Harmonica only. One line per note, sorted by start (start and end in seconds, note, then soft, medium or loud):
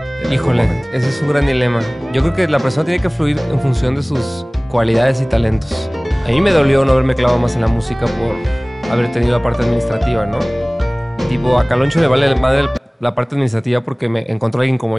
0.03 0.43 C5 loud
0.44 0.84 A4 medium
0.82 1.41 A#4 medium
1.42 1.85 C5 medium
1.85 1.96 A#4 medium
2.02 2.75 E5 medium
7.86 8.28 G4 loud
8.26 8.45 A4 medium
8.46 8.66 C5 medium
8.64 8.83 A4 medium
8.84 9.13 A4 medium
11.45 11.59 D5 loud
11.58 11.71 C5 medium
11.71 11.83 A#4 medium
11.84 12.06 A#4 loud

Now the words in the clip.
Híjole, ese es un gran dilema. Yo creo que la persona tiene que fluir en función de sus cualidades y talentos. A mí me dolió no haberme clavado más en la música por haber tenido la parte administrativa, ¿no? Y tipo, a Caloncho le vale madre la parte administrativa porque me encontró alguien como